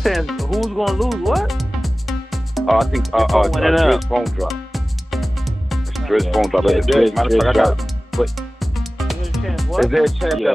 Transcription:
0.05 high tom, shaker
0.15 sub bass A#1, closed hi-hat
0.29 synth arpeggio sound C4
0.39 kick, shaker
0.53 synth arpeggio sound C4, shaker
0.63 closed hi-hat
0.87 sub bass D#2, synth arpeggio sound C4, kick, high tom, shaker
1.01 sub bass A#1, shaker
1.12 synth arpeggio sound C4, closed hi-hat
1.26 sub bass C2, synth stab C4 G4 D#5, shaker
1.36 kick, shaker
1.50 synth arpeggio sound C4, shaker
1.60 closed hi-hat, mid tom
1.74 sub bass C2, synth arpeggio sound C4, high tom
1.84 sub bass C2, kick, shaker
1.98 shaker
2.08 sub bass A#1, synth arpeggio sound C4, closed hi-hat
2.32 synth arpeggio sound C4, kick, shaker
2.47 shaker
2.57 synth stab C4 G4 D#5, closed hi-hat, high tom
2.71 synth arpeggio sound C4, kick
2.81 sub bass D#2, synth stab C4 G4 D#5, kick, shaker
2.95 sub bass A#1, synth arpeggio sound C4, shaker
3.05 closed hi-hat
3.19 sub bass C2, shaker
3.29 synth arpeggio sound C4, kick, shaker
3.43 high tom, shaker
3.53 synth arpeggio sound C4, closed hi-hat, mid tom
3.67 sub bass C2
3.78 sub bass C2, kick, shaker
3.92 synth arpeggio sound C4, shaker
4.02 sub bass A#1, closed hi-hat
4.16 synth arpeggio sound C4
4.26 kick, high tom, shaker
4.40 shaker
4.50 synth arpeggio sound C4, closed hi-hat
4.74 sub bass D#2, synth arpeggio sound C4, kick, shaker
4.88 sub bass A#1, shaker
4.99 closed hi-hat
5.13 sub bass C2, synth arpeggio sound C4, synth stab C4 G4 D#5, high tom, shaker
5.23 kick, shaker
5.37 synth arpeggio sound C4, shaker
5.47 closed hi-hat, mid tom
5.61 sub bass C2
5.71 sub bass C2, synth arpeggio sound C4, kick, shaker
5.85 shaker
5.95 sub bass A#1, synth arpeggio sound C4, closed hi-hat, high tom
6.20 kick, shaker
6.34 synth arpeggio sound C4, shaker
6.44 closed hi-hat
6.58 synth arpeggio sound C4, kick
6.68 sub bass D#2, synth stab C4 G4 D#5, kick, shaker
6.82 sub bass A#1, high tom, shaker
6.92 synth arpeggio sound C4, closed hi-hat
7.06 shaker
7.16 synth arpeggio sound C4, kick, shaker
7.31 shaker
7.41 sub bass A#1, synth stab C4 G4 D#5, closed hi-hat, mid tom
7.55 synth arpeggio sound C4, shaker
7.65 sub bass C2, kick, shaker
7.79 synth arpeggio sound C4, high tom, shaker
7.89 sub bass A#1, closed hi-hat
8.13 synth arpeggio sound A#3, kick, shaker
8.27 shaker
8.37 synth arpeggio sound C4, closed hi-hat
8.62 sub bass D#2, kick, high tom, shaker
8.76 sub bass A#1, synth arpeggio sound A#3, shaker
8.86 closed hi-hat
9.00 sub bass C2, synth arpeggio sound C4, synth stab C4 G4 D#5, shaker
9.10 kick, snare, shaker
9.24 shaker
9.34 synth arpeggio sound A#3, closed hi-hat, mid tom
9.48 sub bass C2, high tom
9.58 sub bass C2, synth arpeggio sound C4, kick, shaker
9.72 shaker
9.83 sub bass A#1, closed hi-hat
9.97 synth arpeggio sound A#3
10.07 kick, shaker
10.21 synth arpeggio sound C4, shaker
10.31 synth stab C4 G4 D#5, closed hi-hat, high tom

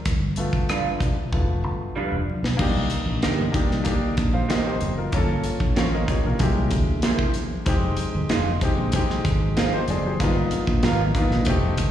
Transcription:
0.05 fingered electric bass G1, kick, closed hi-hat, muted conga
0.36 grand piano A3 B3 F4, closed hi-hat, muted conga
0.53 kick
0.69 clean electric guitar G3 D4 F4 B4, cross-stick, closed hi-hat, high conga
1.00 fingered electric bass F1, kick, closed hi-hat, low conga
1.32 fingered electric bass F1, grand piano A3 B3 F4, kick, muted conga
1.64 fingered electric bass G1
1.96 clean electric guitar G3 D4 F4 B4, muted fingered electric bass stroke, high conga
2.12 fingered electric bass F1
2.30 high conga
2.43 fingered electric bass B1, snare
2.57 fingered electric bass C2, grand piano A#3 D4 D#4 G4, kick, crash
2.90 closed hi-hat, muted conga
3.06 fingered electric bass A#1
3.22 fingered electric bass G1, clean electric guitar A#3 D#4 G4 C5, snare, closed hi-hat, high conga
3.52 grand piano A#3 D4 D#4 G4, kick, closed hi-hat
3.70 fingered electric bass C2, snare
3.84 grand piano A#3 D4 D#4 G4, kick, closed hi-hat, muted conga
4.17 fingered electric bass A#1, kick, closed hi-hat
4.33 grand piano C5 F5
4.49 clean electric guitar A#3 D#4 G4 C5, grand piano A#4 D#5, snare, closed hi-hat, high conga
4.66 grand piano G4 C5
4.81 fingered electric bass F#1, closed hi-hat, high conga
4.98 grand piano F4 A#4
5.12 fingered electric bass G1, grand piano A#3 C#4 F4 A4, kick, closed hi-hat, muted conga
5.44 closed hi-hat, muted conga
5.60 fingered electric bass A#1, kick
5.76 fingered electric bass A1, clean electric guitar C#4 F4 A#4 C#5, grand piano C5 F5, snare, closed hi-hat, high conga
5.93 grand piano A#4 D#5
6.08 grand piano G4 C#5, kick, closed hi-hat, low conga
6.23 fingered electric bass A#1, grand piano F4 A#4, low conga
6.39 fingered electric bass C2, grand piano G#3 A#3 E4, kick, closed hi-hat, muted conga
6.43 grand piano G4
6.71 fingered electric bass D2, kick, closed hi-hat
7.02 clean electric guitar A#3 E4 G#4 C5, snare, closed hi-hat, high conga
7.19 kick
7.34 closed hi-hat, high conga
7.65 fingered electric bass F1, grand piano G#3 C4 D#4 G4, kick, closed hi-hat
7.97 closed hi-hat, muted conga
8.15 fingered electric bass G1
8.29 fingered electric bass F1, clean electric guitar G#3 D#4 F4 C5, snare, closed hi-hat, high conga
8.61 grand piano G#3 C4 D#4 G4, kick, closed hi-hat
8.78 fingered electric bass A#1
8.92 grand piano G#3 C4 D#4 G4, kick, closed hi-hat, muted conga
9.10 snare
9.25 fingered electric bass G#1, kick, closed hi-hat
9.57 clean electric guitar G#3 D#4 F4 C5, grand piano F4 A#4, snare, closed hi-hat, high conga
9.74 grand piano G4 C5
9.88 fingered electric bass F#1, grand piano G#4 D5, closed hi-hat, high conga
10.06 grand piano G4 C5
10.20 fingered electric bass G1, grand piano A#3 B3 D#4 F4, kick, closed hi-hat
10.51 closed hi-hat, muted conga
10.67 fingered electric bass A#1, kick
10.83 fingered electric bass G#1, clean electric guitar G3 B3 F4 A#4, snare, closed hi-hat, high conga
11.15 grand piano A#3 B3 D#4 F4, kick, closed hi-hat, low conga
11.31 fingered electric bass A#1, snare, low conga
11.45 fingered electric bass F1, grand piano A3 C4 D#4, kick, closed hi-hat, muted conga
11.49 grand piano G4
11.78 fingered electric bass G1, kick, closed hi-hat

